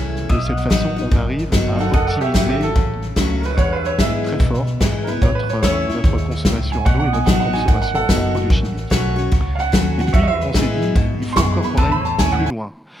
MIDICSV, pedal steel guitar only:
0, 0, Header, 1, 2, 480
1, 0, Start_track
1, 0, Key_signature, 4, "major"
1, 0, Tempo, 410116
1, 349, Time_signature, 4, 2, 24, 8
1, 14634, End_track
2, 0, Start_track
2, 0, Title_t, "Pedal steel guitar"
2, 0, Program_c, 0, 26
2, 0, Note_on_c, 0, 73, 64
2, 0, Note_on_c, 0, 76, 65
2, 321, Note_off_c, 0, 73, 0
2, 331, Note_off_c, 0, 76, 0
2, 344, Note_on_c, 0, 75, 66
2, 354, Note_on_c, 0, 76, 62
2, 647, Note_off_c, 0, 76, 0
2, 647, Note_on_c, 0, 78, 62
2, 2248, Note_off_c, 0, 75, 0
2, 2253, Note_off_c, 0, 78, 0
2, 2266, Note_on_c, 0, 75, 61
2, 2275, Note_on_c, 0, 78, 64
2, 2559, Note_off_c, 0, 75, 0
2, 2559, Note_on_c, 0, 73, 61
2, 4170, Note_off_c, 0, 73, 0
2, 4174, Note_off_c, 0, 78, 0
2, 4179, Note_on_c, 0, 73, 62
2, 4195, Note_on_c, 0, 78, 62
2, 4471, Note_off_c, 0, 73, 0
2, 4471, Note_on_c, 0, 71, 62
2, 4488, Note_off_c, 0, 78, 0
2, 4488, Note_on_c, 0, 76, 62
2, 6087, Note_off_c, 0, 71, 0
2, 6095, Note_off_c, 0, 76, 0
2, 6587, Note_on_c, 0, 73, 64
2, 6604, Note_on_c, 0, 76, 70
2, 8016, Note_off_c, 0, 73, 0
2, 8025, Note_off_c, 0, 76, 0
2, 8025, Note_on_c, 0, 73, 67
2, 8037, Note_on_c, 0, 78, 69
2, 8318, Note_off_c, 0, 73, 0
2, 8318, Note_on_c, 0, 75, 67
2, 9930, Note_off_c, 0, 75, 0
2, 9936, Note_off_c, 0, 78, 0
2, 10430, Note_on_c, 0, 73, 68
2, 10436, Note_on_c, 0, 78, 67
2, 11855, Note_off_c, 0, 73, 0
2, 11855, Note_on_c, 0, 73, 63
2, 11860, Note_off_c, 0, 78, 0
2, 11870, Note_on_c, 0, 78, 64
2, 12148, Note_off_c, 0, 73, 0
2, 12148, Note_on_c, 0, 71, 63
2, 12163, Note_off_c, 0, 78, 0
2, 12163, Note_on_c, 0, 76, 64
2, 13764, Note_off_c, 0, 71, 0
2, 13771, Note_off_c, 0, 76, 0
2, 13784, Note_on_c, 0, 71, 67
2, 13796, Note_on_c, 0, 76, 68
2, 14077, Note_off_c, 0, 71, 0
2, 14077, Note_on_c, 0, 73, 67
2, 14634, Note_off_c, 0, 73, 0
2, 14634, Note_off_c, 0, 76, 0
2, 14634, End_track
0, 0, End_of_file